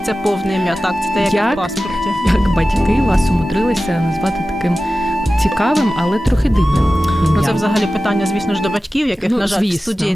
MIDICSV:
0, 0, Header, 1, 6, 480
1, 0, Start_track
1, 0, Key_signature, 1, "minor"
1, 0, Tempo, 1000000
1, 1325, Time_signature, 4, 2, 24, 8
1, 4211, End_track
2, 0, Start_track
2, 0, Title_t, "Flute"
2, 0, Program_c, 0, 73
2, 0, Note_on_c, 0, 79, 97
2, 259, Note_on_c, 0, 81, 89
2, 267, Note_off_c, 0, 79, 0
2, 339, Note_off_c, 0, 81, 0
2, 341, Note_on_c, 0, 83, 69
2, 376, Note_on_c, 0, 81, 103
2, 383, Note_off_c, 0, 83, 0
2, 721, Note_off_c, 0, 81, 0
2, 857, Note_on_c, 0, 83, 104
2, 1218, Note_on_c, 0, 81, 107
2, 1225, Note_off_c, 0, 83, 0
2, 1691, Note_off_c, 0, 81, 0
2, 1697, Note_on_c, 0, 81, 90
2, 1803, Note_off_c, 0, 81, 0
2, 1818, Note_on_c, 0, 79, 97
2, 2298, Note_on_c, 0, 81, 102
2, 2306, Note_off_c, 0, 79, 0
2, 2532, Note_off_c, 0, 81, 0
2, 2537, Note_on_c, 0, 81, 99
2, 2778, Note_on_c, 0, 83, 100
2, 2785, Note_off_c, 0, 81, 0
2, 3002, Note_off_c, 0, 83, 0
2, 3138, Note_on_c, 0, 85, 109
2, 3584, Note_on_c, 0, 80, 60
2, 3592, Note_off_c, 0, 85, 0
2, 3615, Note_on_c, 0, 81, 95
2, 3623, Note_off_c, 0, 80, 0
2, 3738, Note_on_c, 0, 79, 95
2, 3746, Note_off_c, 0, 81, 0
2, 4092, Note_off_c, 0, 79, 0
2, 4099, Note_on_c, 0, 81, 113
2, 4211, Note_off_c, 0, 81, 0
2, 4211, End_track
3, 0, Start_track
3, 0, Title_t, "Ambient pad"
3, 0, Program_c, 1, 92
3, 0, Note_on_c, 1, 64, 87
3, 0, Note_on_c, 1, 74, 75
3, 0, Note_on_c, 1, 76, 73
3, 4211, Note_off_c, 1, 64, 0
3, 4211, Note_off_c, 1, 74, 0
3, 4211, Note_off_c, 1, 76, 0
3, 4211, End_track
4, 0, Start_track
4, 0, Title_t, "Tine electric piano"
4, 0, Program_c, 2, 4
4, 0, Control_c, 2, 64, 127
4, 0, Note_on_c, 2, 55, 69
4, 0, Note_on_c, 2, 59, 63
4, 0, Note_on_c, 2, 62, 62
4, 0, Note_on_c, 2, 64, 61
4, 0, Note_on_c, 2, 67, 78
4, 1299, Note_off_c, 2, 55, 0
4, 1304, Note_off_c, 2, 59, 0
4, 1308, Note_off_c, 2, 62, 0
4, 1310, Note_on_c, 2, 55, 68
4, 1312, Note_off_c, 2, 64, 0
4, 1316, Note_off_c, 2, 67, 0
4, 1319, Note_on_c, 2, 59, 63
4, 1327, Note_on_c, 2, 62, 66
4, 1335, Note_on_c, 2, 64, 65
4, 1344, Note_on_c, 2, 67, 80
4, 3218, Note_off_c, 2, 55, 0
4, 3223, Note_off_c, 2, 59, 0
4, 3227, Note_off_c, 2, 62, 0
4, 3231, Note_off_c, 2, 64, 0
4, 3231, Note_on_c, 2, 54, 69
4, 3235, Note_off_c, 2, 67, 0
4, 3239, Note_on_c, 2, 59, 67
4, 3247, Note_on_c, 2, 62, 66
4, 3256, Note_on_c, 2, 64, 66
4, 3263, Note_on_c, 2, 69, 79
4, 4211, Note_off_c, 2, 54, 0
4, 4211, Note_off_c, 2, 59, 0
4, 4211, Note_off_c, 2, 62, 0
4, 4211, Note_off_c, 2, 64, 0
4, 4211, Note_off_c, 2, 69, 0
4, 4211, End_track
5, 0, Start_track
5, 0, Title_t, "Analog synth bass"
5, 0, Program_c, 3, 38
5, 1087, Note_on_c, 3, 27, 94
5, 1295, Note_off_c, 3, 27, 0
5, 1328, Note_on_c, 3, 28, 103
5, 1639, Note_off_c, 3, 28, 0
5, 3005, Note_on_c, 3, 27, 92
5, 3213, Note_off_c, 3, 27, 0
5, 3245, Note_on_c, 3, 28, 98
5, 3558, Note_off_c, 3, 28, 0
5, 4211, End_track
6, 0, Start_track
6, 0, Title_t, "Drums"
6, 126, Note_on_c, 9, 42, 70
6, 174, Note_off_c, 9, 42, 0
6, 367, Note_on_c, 9, 42, 70
6, 415, Note_off_c, 9, 42, 0
6, 605, Note_on_c, 9, 42, 76
6, 653, Note_off_c, 9, 42, 0
6, 730, Note_on_c, 9, 37, 101
6, 778, Note_off_c, 9, 37, 0
6, 844, Note_on_c, 9, 42, 66
6, 850, Note_on_c, 9, 38, 107
6, 892, Note_off_c, 9, 42, 0
6, 898, Note_off_c, 9, 38, 0
6, 1086, Note_on_c, 9, 36, 106
6, 1091, Note_on_c, 9, 42, 78
6, 1134, Note_off_c, 9, 36, 0
6, 1139, Note_off_c, 9, 42, 0
6, 1325, Note_on_c, 9, 42, 71
6, 1373, Note_off_c, 9, 42, 0
6, 1567, Note_on_c, 9, 42, 66
6, 1615, Note_off_c, 9, 42, 0
6, 1806, Note_on_c, 9, 42, 70
6, 1809, Note_on_c, 9, 38, 120
6, 1854, Note_off_c, 9, 42, 0
6, 1857, Note_off_c, 9, 38, 0
6, 2046, Note_on_c, 9, 42, 72
6, 2094, Note_off_c, 9, 42, 0
6, 2287, Note_on_c, 9, 42, 67
6, 2335, Note_off_c, 9, 42, 0
6, 2524, Note_on_c, 9, 42, 82
6, 2525, Note_on_c, 9, 36, 99
6, 2572, Note_off_c, 9, 42, 0
6, 2573, Note_off_c, 9, 36, 0
6, 2649, Note_on_c, 9, 37, 105
6, 2697, Note_off_c, 9, 37, 0
6, 2761, Note_on_c, 9, 42, 63
6, 2768, Note_on_c, 9, 38, 110
6, 2809, Note_off_c, 9, 42, 0
6, 2816, Note_off_c, 9, 38, 0
6, 3004, Note_on_c, 9, 36, 104
6, 3008, Note_on_c, 9, 42, 76
6, 3052, Note_off_c, 9, 36, 0
6, 3056, Note_off_c, 9, 42, 0
6, 3124, Note_on_c, 9, 36, 104
6, 3172, Note_off_c, 9, 36, 0
6, 3243, Note_on_c, 9, 42, 70
6, 3245, Note_on_c, 9, 36, 117
6, 3291, Note_off_c, 9, 42, 0
6, 3293, Note_off_c, 9, 36, 0
6, 3485, Note_on_c, 9, 42, 65
6, 3533, Note_off_c, 9, 42, 0
6, 3724, Note_on_c, 9, 42, 68
6, 3726, Note_on_c, 9, 38, 114
6, 3772, Note_off_c, 9, 42, 0
6, 3774, Note_off_c, 9, 38, 0
6, 3965, Note_on_c, 9, 42, 71
6, 4013, Note_off_c, 9, 42, 0
6, 4211, End_track
0, 0, End_of_file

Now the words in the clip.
Це повне ім'я, так, це те, як, як в паспорті. Як батьки вас умудрилися назвати таким цікавим, але трохи дивним. ім'ям. Ну, це взагалі питання, звісно ж, до батьків, яких, ну, на жаль, звісно, в студії